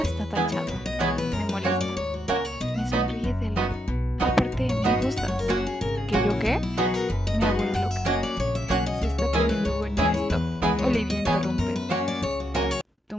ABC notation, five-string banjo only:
X:1
M:4/4
L:1/8
Q:1/4=187
K:B
V:1 name="Five-string banjo"
z2 [B,EG] z3 [B,EG] z | z2 [CF] z3 [CF] z | z2 [B,DF] z3 [B,DF] z | z2 [B,DF] z3 [B,DF] z |
z2 [CF] z3 [CF] z | z2 [B,DF] z3 [B,DF] z | z2 [CF] z3 [CF] z | z2 [CEG] z3 [CEG] z |
z2 [B,EG] z3 [B,EG] z | z2 [CF] z3 [CF] z |]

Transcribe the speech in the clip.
está tachado. Me molesta. Me sonríe de lado. Aparte, me gustas. ¿Qué yo qué? Me hago la loca. Se está poniendo bueno esto. Olivia interrumpe. Tú